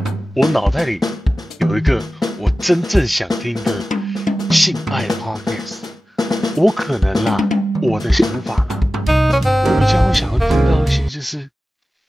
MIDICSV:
0, 0, Header, 1, 5, 480
1, 0, Start_track
1, 0, Tempo, 360144
1, 564, Time_signature, 4, 2, 24, 8
1, 14775, End_track
2, 0, Start_track
2, 0, Title_t, "Grand piano"
2, 0, Program_c, 0, 0
2, 12855, Note_on_c, 0, 58, 65
2, 12864, Note_on_c, 0, 61, 60
2, 12868, Note_on_c, 0, 63, 58
2, 12873, Note_on_c, 0, 67, 53
2, 12874, Note_on_c, 0, 70, 71
2, 13016, Note_off_c, 0, 58, 0
2, 13020, Note_off_c, 0, 61, 0
2, 13022, Note_off_c, 0, 63, 0
2, 13024, Note_off_c, 0, 67, 0
2, 13025, Note_off_c, 0, 70, 0
2, 13990, Note_on_c, 0, 56, 62
2, 13997, Note_on_c, 0, 60, 55
2, 13998, Note_on_c, 0, 61, 52
2, 14003, Note_on_c, 0, 65, 59
2, 14013, Note_on_c, 0, 68, 66
2, 14269, Note_off_c, 0, 56, 0
2, 14273, Note_off_c, 0, 60, 0
2, 14273, Note_off_c, 0, 61, 0
2, 14275, Note_off_c, 0, 65, 0
2, 14280, Note_off_c, 0, 68, 0
2, 14775, End_track
3, 0, Start_track
3, 0, Title_t, "Tenor saxophone"
3, 0, Program_c, 1, 66
3, 12102, Note_on_c, 1, 63, 100
3, 12373, Note_off_c, 1, 63, 0
3, 12432, Note_on_c, 1, 61, 90
3, 12499, Note_off_c, 1, 61, 0
3, 12595, Note_on_c, 1, 60, 99
3, 13023, Note_off_c, 1, 60, 0
3, 13070, Note_on_c, 1, 60, 92
3, 13501, Note_off_c, 1, 60, 0
3, 13861, Note_on_c, 1, 58, 85
3, 14751, Note_off_c, 1, 58, 0
3, 14775, End_track
4, 0, Start_track
4, 0, Title_t, "Upright bass"
4, 0, Program_c, 2, 32
4, 12077, Note_on_c, 2, 36, 76
4, 12534, Note_off_c, 2, 36, 0
4, 12542, Note_on_c, 2, 31, 89
4, 13015, Note_off_c, 2, 31, 0
4, 13031, Note_on_c, 2, 32, 89
4, 13495, Note_off_c, 2, 32, 0
4, 13503, Note_on_c, 2, 34, 89
4, 13670, Note_off_c, 2, 34, 0
4, 13670, Note_on_c, 2, 31, 63
4, 13820, Note_off_c, 2, 31, 0
4, 13828, Note_on_c, 2, 27, 67
4, 13982, Note_off_c, 2, 27, 0
4, 13995, Note_on_c, 2, 36, 80
4, 14463, Note_off_c, 2, 36, 0
4, 14478, Note_on_c, 2, 37, 96
4, 14775, Note_off_c, 2, 37, 0
4, 14775, End_track
5, 0, Start_track
5, 0, Title_t, "Drums"
5, 71, Note_on_c, 9, 43, 93
5, 73, Note_on_c, 9, 44, 59
5, 205, Note_off_c, 9, 43, 0
5, 206, Note_off_c, 9, 44, 0
5, 564, Note_on_c, 9, 38, 110
5, 697, Note_off_c, 9, 38, 0
5, 886, Note_on_c, 9, 36, 80
5, 1019, Note_off_c, 9, 36, 0
5, 1037, Note_on_c, 9, 38, 51
5, 1039, Note_on_c, 9, 44, 58
5, 1170, Note_off_c, 9, 38, 0
5, 1172, Note_off_c, 9, 44, 0
5, 1360, Note_on_c, 9, 38, 107
5, 1493, Note_off_c, 9, 38, 0
5, 1686, Note_on_c, 9, 36, 84
5, 1819, Note_off_c, 9, 36, 0
5, 1833, Note_on_c, 9, 38, 38
5, 1966, Note_off_c, 9, 38, 0
5, 1999, Note_on_c, 9, 44, 60
5, 2133, Note_off_c, 9, 44, 0
5, 2151, Note_on_c, 9, 47, 107
5, 2284, Note_off_c, 9, 47, 0
5, 2489, Note_on_c, 9, 36, 82
5, 2622, Note_off_c, 9, 36, 0
5, 2652, Note_on_c, 9, 38, 44
5, 2785, Note_off_c, 9, 38, 0
5, 2956, Note_on_c, 9, 38, 102
5, 2957, Note_on_c, 9, 44, 58
5, 3089, Note_off_c, 9, 38, 0
5, 3091, Note_off_c, 9, 44, 0
5, 3288, Note_on_c, 9, 36, 83
5, 3421, Note_off_c, 9, 36, 0
5, 3453, Note_on_c, 9, 38, 39
5, 3586, Note_off_c, 9, 38, 0
5, 3603, Note_on_c, 9, 38, 52
5, 3737, Note_off_c, 9, 38, 0
5, 3772, Note_on_c, 9, 38, 49
5, 3905, Note_off_c, 9, 38, 0
5, 3929, Note_on_c, 9, 36, 75
5, 3930, Note_on_c, 9, 44, 61
5, 4062, Note_off_c, 9, 36, 0
5, 4063, Note_off_c, 9, 44, 0
5, 4400, Note_on_c, 9, 38, 99
5, 4533, Note_off_c, 9, 38, 0
5, 4735, Note_on_c, 9, 38, 53
5, 4868, Note_off_c, 9, 38, 0
5, 4880, Note_on_c, 9, 38, 107
5, 4881, Note_on_c, 9, 44, 64
5, 5013, Note_off_c, 9, 38, 0
5, 5014, Note_off_c, 9, 44, 0
5, 5052, Note_on_c, 9, 38, 55
5, 5185, Note_off_c, 9, 38, 0
5, 5207, Note_on_c, 9, 48, 106
5, 5340, Note_off_c, 9, 48, 0
5, 5532, Note_on_c, 9, 38, 42
5, 5665, Note_off_c, 9, 38, 0
5, 5687, Note_on_c, 9, 48, 96
5, 5820, Note_off_c, 9, 48, 0
5, 5850, Note_on_c, 9, 38, 43
5, 5851, Note_on_c, 9, 44, 58
5, 5983, Note_off_c, 9, 38, 0
5, 5984, Note_off_c, 9, 44, 0
5, 5997, Note_on_c, 9, 47, 101
5, 6130, Note_off_c, 9, 47, 0
5, 6319, Note_on_c, 9, 38, 48
5, 6452, Note_off_c, 9, 38, 0
5, 6489, Note_on_c, 9, 43, 109
5, 6622, Note_off_c, 9, 43, 0
5, 6641, Note_on_c, 9, 38, 48
5, 6775, Note_off_c, 9, 38, 0
5, 6794, Note_on_c, 9, 38, 105
5, 6795, Note_on_c, 9, 44, 59
5, 6927, Note_off_c, 9, 38, 0
5, 6928, Note_off_c, 9, 44, 0
5, 7121, Note_on_c, 9, 38, 40
5, 7255, Note_off_c, 9, 38, 0
5, 7287, Note_on_c, 9, 38, 103
5, 7420, Note_off_c, 9, 38, 0
5, 7442, Note_on_c, 9, 38, 46
5, 7576, Note_off_c, 9, 38, 0
5, 7608, Note_on_c, 9, 38, 41
5, 7741, Note_off_c, 9, 38, 0
5, 7766, Note_on_c, 9, 38, 41
5, 7768, Note_on_c, 9, 44, 57
5, 7900, Note_off_c, 9, 38, 0
5, 7901, Note_off_c, 9, 44, 0
5, 8243, Note_on_c, 9, 38, 108
5, 8376, Note_off_c, 9, 38, 0
5, 8403, Note_on_c, 9, 38, 108
5, 8537, Note_off_c, 9, 38, 0
5, 8570, Note_on_c, 9, 38, 97
5, 8703, Note_off_c, 9, 38, 0
5, 8720, Note_on_c, 9, 44, 62
5, 8854, Note_off_c, 9, 44, 0
5, 8883, Note_on_c, 9, 38, 50
5, 9016, Note_off_c, 9, 38, 0
5, 9046, Note_on_c, 9, 38, 57
5, 9179, Note_off_c, 9, 38, 0
5, 9209, Note_on_c, 9, 38, 35
5, 9343, Note_off_c, 9, 38, 0
5, 9361, Note_on_c, 9, 36, 85
5, 9494, Note_off_c, 9, 36, 0
5, 9527, Note_on_c, 9, 38, 101
5, 9660, Note_off_c, 9, 38, 0
5, 9681, Note_on_c, 9, 48, 104
5, 9683, Note_on_c, 9, 44, 58
5, 9814, Note_off_c, 9, 48, 0
5, 9816, Note_off_c, 9, 44, 0
5, 9844, Note_on_c, 9, 48, 111
5, 9978, Note_off_c, 9, 48, 0
5, 10006, Note_on_c, 9, 48, 103
5, 10140, Note_off_c, 9, 48, 0
5, 10328, Note_on_c, 9, 47, 56
5, 10461, Note_off_c, 9, 47, 0
5, 10492, Note_on_c, 9, 47, 53
5, 10625, Note_off_c, 9, 47, 0
5, 10651, Note_on_c, 9, 38, 38
5, 10652, Note_on_c, 9, 44, 59
5, 10784, Note_off_c, 9, 38, 0
5, 10785, Note_off_c, 9, 44, 0
5, 10794, Note_on_c, 9, 36, 89
5, 10928, Note_off_c, 9, 36, 0
5, 10956, Note_on_c, 9, 38, 115
5, 11089, Note_off_c, 9, 38, 0
5, 11110, Note_on_c, 9, 43, 56
5, 11243, Note_off_c, 9, 43, 0
5, 11271, Note_on_c, 9, 38, 50
5, 11405, Note_off_c, 9, 38, 0
5, 11432, Note_on_c, 9, 36, 83
5, 11566, Note_off_c, 9, 36, 0
5, 11593, Note_on_c, 9, 43, 102
5, 11595, Note_on_c, 9, 44, 63
5, 11727, Note_off_c, 9, 43, 0
5, 11728, Note_off_c, 9, 44, 0
5, 11752, Note_on_c, 9, 36, 78
5, 11885, Note_off_c, 9, 36, 0
5, 11913, Note_on_c, 9, 43, 101
5, 12047, Note_off_c, 9, 43, 0
5, 12079, Note_on_c, 9, 51, 60
5, 12212, Note_off_c, 9, 51, 0
5, 12387, Note_on_c, 9, 38, 46
5, 12520, Note_off_c, 9, 38, 0
5, 12558, Note_on_c, 9, 44, 47
5, 12558, Note_on_c, 9, 51, 68
5, 12692, Note_off_c, 9, 44, 0
5, 12692, Note_off_c, 9, 51, 0
5, 12866, Note_on_c, 9, 51, 66
5, 12999, Note_off_c, 9, 51, 0
5, 13338, Note_on_c, 9, 36, 59
5, 13472, Note_off_c, 9, 36, 0
5, 13516, Note_on_c, 9, 38, 39
5, 13517, Note_on_c, 9, 44, 61
5, 13517, Note_on_c, 9, 51, 67
5, 13649, Note_off_c, 9, 38, 0
5, 13650, Note_off_c, 9, 44, 0
5, 13650, Note_off_c, 9, 51, 0
5, 13822, Note_on_c, 9, 36, 51
5, 13955, Note_off_c, 9, 36, 0
5, 14003, Note_on_c, 9, 38, 36
5, 14004, Note_on_c, 9, 51, 63
5, 14136, Note_off_c, 9, 38, 0
5, 14137, Note_off_c, 9, 51, 0
5, 14303, Note_on_c, 9, 36, 52
5, 14436, Note_off_c, 9, 36, 0
5, 14484, Note_on_c, 9, 44, 48
5, 14484, Note_on_c, 9, 51, 62
5, 14617, Note_off_c, 9, 44, 0
5, 14617, Note_off_c, 9, 51, 0
5, 14775, End_track
0, 0, End_of_file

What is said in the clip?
我脑袋里有一个我真正想听的 性爱 podcast，我可能啦，我的想法啦，我比较会想要听到一些就是，